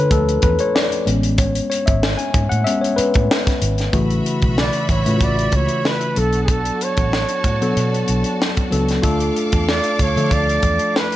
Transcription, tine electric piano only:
0.00 0.11 A3 soft
0.00 0.11 D4 medium
0.00 1.09 F4 medium
0.00 0.12 A4 medium
0.00 0.43 B4 medium
0.00 0.60 C#5 medium
0.10 0.39 F3 soft
0.10 0.40 A3 soft
0.10 0.40 D4 medium
0.10 0.41 A4 medium
0.43 0.61 B4 medium
0.60 0.74 C#5 loud
0.75 1.05 D5 loud
1.06 1.50 G#3 medium
1.06 1.50 B3 medium
1.06 1.50 C#4 medium
1.38 1.68 C#5 medium
1.70 1.78 C#5 medium
1.86 2.20 E5 medium
2.18 2.51 G#5 medium
2.49 2.64 F#5 loud
2.64 2.94 G#3 soft
2.64 2.94 B3 soft
2.64 2.95 C#4 medium
2.64 2.83 E5 medium
2.81 2.96 C#5 medium
2.96 3.57 B4 medium
3.92 4.95 C#3 medium
3.92 4.94 E3 medium
3.92 4.95 A3 medium
3.92 4.95 F#4 medium
5.05 6.17 C#3 medium
5.05 6.16 E3 medium
5.05 6.16 A3 medium
5.05 5.12 F4 medium
5.13 6.20 F#4 medium
6.16 7.32 F#3 medium
6.16 7.33 B3 medium
6.16 7.33 D4 medium
6.16 7.33 A4 medium
7.61 8.62 F#3 medium
7.61 8.62 B3 medium
7.61 8.62 D4 medium
7.61 8.62 A4 medium
8.71 9.00 F#3 medium
8.71 9.00 B3 medium
8.71 9.01 D4 medium
8.71 9.01 A4 medium
9.02 10.05 A3 medium
9.02 10.05 D4 medium
9.02 10.04 F4 medium
9.02 10.05 A4 loud
10.16 11.15 F3 medium
10.16 11.15 A3 medium
10.16 11.15 D4 medium
10.16 11.15 A4 medium

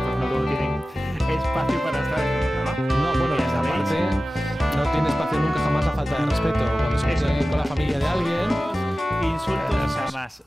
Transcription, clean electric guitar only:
0.00 0.12 D4 medium
0.22 0.36 B3 medium
0.47 0.74 D4 medium
0.96 1.09 C4 medium
1.20 1.34 E4 medium
1.44 1.58 C4 medium
1.69 1.82 D4 medium
1.93 2.07 C4 medium
2.17 2.45 D4 medium
2.66 2.80 C4 medium
2.90 3.04 E4 medium
3.14 3.28 C4 medium
3.39 3.53 D4 medium
3.63 3.77 C4 medium
3.87 4.15 D4 medium
4.36 4.50 C4 medium
4.60 4.74 E4 medium
4.84 4.98 C4 medium
5.08 5.22 D4 medium
5.33 5.47 C4 medium
5.57 5.85 D4 medium
6.06 6.20 C4 medium
6.31 6.45 E4 medium
6.55 6.69 C4 medium
6.79 6.93 D4 medium
7.03 7.17 C4 medium
7.28 7.56 D4 medium
7.77 7.91 C4 medium
8.01 8.15 E4 medium
8.25 8.39 C4 medium
8.50 8.64 D4 medium
8.74 8.88 C4 medium
8.98 9.26 D4 medium
9.47 9.61 C4 medium
9.71 9.85 D4 medium
9.96 10.10 C4 medium

